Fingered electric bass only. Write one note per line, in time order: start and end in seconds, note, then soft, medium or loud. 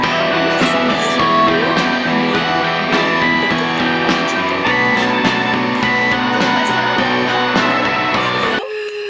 0.03 0.27 E2 loud
0.32 0.56 E2 medium
0.60 1.09 E2 medium
1.19 1.92 E2 loud
2.05 2.30 E2 loud
2.34 2.59 E2 loud
2.63 2.87 E2 loud
2.91 3.40 E2 loud
3.50 4.23 E2 loud
4.37 4.61 F#2 medium
4.67 4.91 B1 loud
4.95 5.19 B1 loud
5.23 5.72 B1 loud
5.82 6.55 B1 loud
6.69 6.93 B1 medium
6.98 7.22 B1 loud
7.27 7.51 B1 medium
7.56 8.04 B1 loud
8.14 8.38 B1 medium
8.43 8.59 C#2 loud